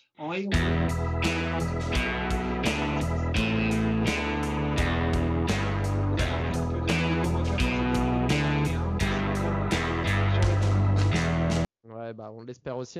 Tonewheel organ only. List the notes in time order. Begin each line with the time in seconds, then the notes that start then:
0.51 B3 E4 G#4 E5
3.34 C4 F4 A4
3.58 B3 E4 G#4
6.17 C4 F4 A4
6.42 B3 E4 G#4
9.01 B3 E4 G#4 E5